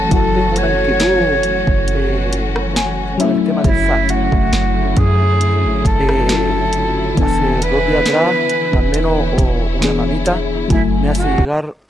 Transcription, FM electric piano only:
0.09 3.15 F#3 medium
0.09 3.16 E4 medium
0.13 3.17 F#4 medium
0.13 3.18 A4 medium
2.77 3.18 G#5 medium
3.18 6.24 F#3 medium
3.18 6.25 C#4 medium
3.18 3.62 E5 medium
3.22 6.27 A3 medium
3.22 6.26 E4 medium
6.28 7.17 F#3 medium
6.28 7.17 C#4 soft
6.28 7.18 E4 medium
6.28 6.37 F4 soft
6.38 7.22 F#4 medium
7.15 9.77 E3 medium
7.15 9.78 B3 medium
7.19 9.79 D4 medium
7.19 9.80 G#5 medium
9.81 10.70 E3 medium
9.81 10.70 B3 medium
9.81 10.71 D4 medium
9.81 10.71 G#4 medium
10.68 11.45 F#3 medium
10.68 11.45 E4 medium
10.72 11.45 A3 medium
10.72 11.45 G#5 medium

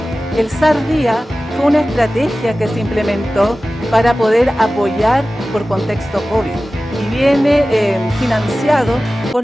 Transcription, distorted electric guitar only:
0.00 0.12 E3 medium
0.00 0.13 B3 medium
0.00 0.13 E4 medium
0.13 0.32 F3 medium
0.13 0.33 C4 medium
0.13 0.33 F4 loud
0.34 muted distorted electric guitar stroke medium
0.51 0.71 E3 medium
0.51 0.71 B3 medium
0.51 0.71 E4 loud
0.71 0.90 A2 medium
0.71 0.90 E3 medium
0.71 0.91 A3 medium
0.90 1.10 B2 medium
0.90 1.10 F#3 medium
0.90 1.10 B3 loud
1.10 muted distorted electric guitar stroke medium
1.29 1.47 E3 medium
1.29 1.48 B3 medium
1.29 1.48 E4 loud
1.47 1.87 F3 medium
1.47 1.88 C4 loud
1.47 1.88 F4 loud
1.88 2.26 A2 medium
1.88 2.27 E3 loud
1.88 2.27 A3 loud
2.27 2.45 B2 medium
2.27 2.46 F#3 medium
2.27 2.47 B3 medium
2.45 2.62 A2 medium
2.45 2.62 E3 medium
2.65 2.81 A2 medium
2.65 2.82 E3 medium
2.84 3.23 E3 medium
2.84 3.24 B3 medium
2.84 3.24 E4 medium
3.23 3.43 F3 medium
3.23 3.44 C4 medium
3.23 3.44 F4 medium
3.44 muted distorted electric guitar stroke medium
3.62 3.80 E3 medium
3.62 3.81 B3 medium
3.62 3.81 E4 medium
3.81 3.99 A2 medium
3.81 4.01 E3 medium
3.81 4.01 A3 medium
4.00 4.20 B2 medium
4.00 4.21 F#3 medium
4.00 4.21 B3 medium
4.21 muted distorted electric guitar stroke medium
4.39 4.58 E3 medium
4.39 4.58 B3 medium
4.39 4.59 E4 loud
4.58 4.96 F3 medium
4.58 4.97 C4 medium
4.58 4.97 F4 loud
4.97 5.36 A2 medium
4.97 5.36 E3 medium
4.97 5.37 A3 loud
5.36 5.54 B2 medium
5.36 5.55 F#3 medium
5.36 5.57 B3 loud
5.55 5.72 A2 medium
5.55 5.72 E3 medium
5.76 5.92 A2 medium
5.76 5.92 E3 medium
5.94 6.32 E3 medium
5.94 6.33 B3 medium
5.94 6.34 E4 loud
6.33 6.53 F3 medium
6.33 6.53 C4 medium
6.33 6.54 F4 loud
6.54 muted distorted electric guitar stroke medium
6.73 6.90 E3 medium
6.73 6.91 B3 loud
6.73 6.92 E4 medium
6.91 7.10 A2 medium
6.91 7.11 E3 medium
6.91 7.12 A3 loud
7.11 7.30 B2 medium
7.11 7.31 F#3 loud
7.11 7.31 B3 loud
7.31 7.50 C3 medium
7.31 7.51 G3 loud
7.31 7.51 C4 loud
7.51 7.70 F3 medium
7.51 7.70 C4 medium
7.51 7.71 F4 medium
7.70 8.09 A3 medium
7.70 8.09 E4 loud
7.70 8.10 A4 loud
8.09 8.47 A2 medium
8.09 8.48 E3 loud
8.09 8.48 A3 loud
8.47 8.67 C3 loud
8.47 8.66 G3 medium
8.47 8.67 C4 loud
8.67 8.83 A2 medium
8.67 8.83 E3 medium
8.85 9.24 A2 loud
8.85 9.25 E3 loud
8.85 9.25 A3 loud
9.25 9.33 C3 medium
9.25 9.33 G3 loud
9.25 9.33 C4 loud

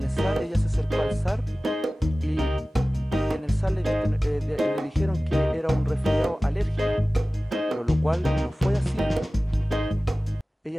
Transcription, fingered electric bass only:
0.00 0.15 C2 medium
0.18 0.36 G1 medium
0.55 1.05 G#1 loud
1.11 1.60 G#1 medium
2.02 2.35 D#2 loud
2.39 2.56 C#2 medium
2.76 3.08 C2 medium
3.13 3.29 G1 medium
3.49 3.99 G#1 loud
4.05 4.53 G#1 medium
4.96 5.28 D#2 loud
5.32 5.49 C#2 medium
5.69 6.02 C2 medium
6.06 6.23 G1 medium
6.42 6.92 G#1 loud
6.98 7.46 G#1 medium
7.88 8.21 D#2 loud
8.25 8.42 C#2 medium
8.61 8.94 C2 medium
8.99 9.16 G1 medium
9.34 9.84 G#1 loud
9.91 10.39 G#1 medium

